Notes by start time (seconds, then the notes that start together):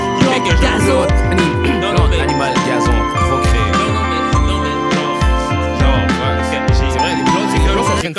Already playing: B2 G3 B3 D4 F4 G4 B5
0.21 D4, snare
0.50 B4, kick, floor tom
0.80 D4, floor tom
1.09 F4, kick
1.24 floor tom
1.38 B4, snare
1.53 floor tom
1.68 F4
1.97 D3 A3 C4 C5, kick, floor tom
2.27 C4 C5 A5
2.56 F4 C6, snare
2.85 A4, kick
3.15 F4 D6, floor tom
3.44 C4, kick
3.59 floor tom
3.74 G4 C5 D6, snare
3.88 A4, floor tom
4.04 C4
4.33 D3 C6, kick, floor tom
4.62 C4
4.92 F4, snare
5.21 A4 F5, kick
5.50 F4, floor tom
5.80 C4, kick
5.95 floor tom
6.10 A4, snare
6.24 floor tom
6.39 C4
6.68 C3 G3 E4 G4, kick, floor tom
6.98 C4 B4 A5
7.18 D5
7.27 E4 B5, snare
7.57 kick
7.86 D4 C6, floor tom